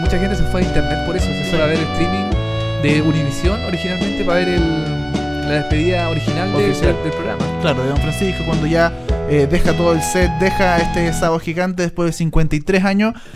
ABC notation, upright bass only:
X:1
M:4/4
L:1/8
Q:1/4=106
K:Bdor
V:1 name="Upright bass" clef=bass
B,,,4 F,,4 | A,,,4 E,,4 | D,,4 A,,,4 | E,,4 B,,,4 |
E,,4 B,,,4 |]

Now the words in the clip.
Mucha gente se fue a internet por eso, se Sí. fue a ver streaming de Univision originalmente para ver el, la despedida original de- del- del programa. Claro, de Don Francisco, cuando ya eh, deja todo el set, deja este sábado gigante después de 53 años.